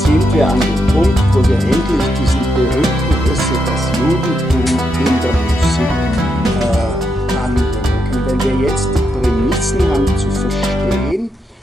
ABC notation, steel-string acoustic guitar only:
X:1
M:4/4
L:1/8
Q:"Swing 16ths" 1/4=108
K:G
V:1 name="Steel-string acoustic guitar" clef=bass
[G,,G,B,]2 G,2 G,,2 G, C, | C,2 E,2 C,2 E, G, | E,,2 E,2 E,,2 E, G, | [G,,G] B, G, D G,,2 G, G |
[G,,G] B, G, D G,,2 G, C, |]